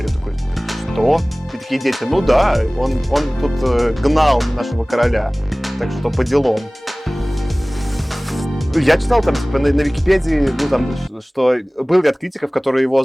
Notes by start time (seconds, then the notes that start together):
Already playing: G5
0.08 F1, kick, closed hi-hat
0.38 A5, closed hi-hat
0.56 A1, closed hi-hat
0.69 C5, clap, closed hi-hat
0.88 F1 A3 C4 F4 A4
1.18 kick, closed hi-hat
1.31 closed hi-hat
1.50 clap
1.63 closed hi-hat
1.81 closed hi-hat
1.93 clap, closed hi-hat
2.11 F1 A3 C4 F4 A4
2.24 F1
2.42 closed hi-hat
2.55 F1, kick, closed hi-hat
2.86 closed hi-hat
3.04 F1, kick, closed hi-hat
3.16 clap, closed hi-hat
3.35 A3 C4 F4 G4
3.66 kick, closed hi-hat
3.79 closed hi-hat
3.97 A1, clap
4.10 closed hi-hat
4.28 closed hi-hat
4.39 G#1, clap, closed hi-hat
4.59 A3 C4 F4 C5
4.72 kick
4.89 A#3 D4 F4 G4, closed hi-hat
5.03 G1, kick, closed hi-hat
5.26 A#4
5.34 closed hi-hat
5.51 C2, snare, closed hi-hat
5.65 clap, closed hi-hat
5.82 G1 A#3 D4 F4 G4
5.94 G5, snare
6.13 kick, closed hi-hat
6.26 closed hi-hat
6.44 clap
6.57 snare, closed hi-hat
6.75 closed hi-hat
6.88 clap, closed hi-hat
7.06 G1 A#3 D4 F4 G4
7.19 G1
7.37 closed hi-hat
7.50 G1, kick, closed hi-hat
7.81 closed hi-hat
7.99 G1, kick, snare, closed hi-hat
8.11 clap, closed hi-hat
8.30 A#3 D4 F4 G4
8.61 F#1, kick, closed hi-hat
8.73 closed hi-hat
8.92 G1, clap
9.04 closed hi-hat
9.23 A#1 A#3 D4 F4 G4, closed hi-hat
9.35 clap, closed hi-hat
9.67 kick
9.85 A#1, closed hi-hat
9.97 F1 F4, kick, closed hi-hat
10.29 closed hi-hat
10.46 A1, snare, closed hi-hat
10.60 clap, closed hi-hat
10.73 C5
10.77 F1 A3 C4 F4 A4
10.91 snare
11.02 A5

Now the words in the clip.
Я такой, так что? И такие дети, ну да, он, он тут э, гнал на нашего короля, так что по делам. Я читал там, типа, на, на Википедии, ну, там, что был ряд критиков, которые его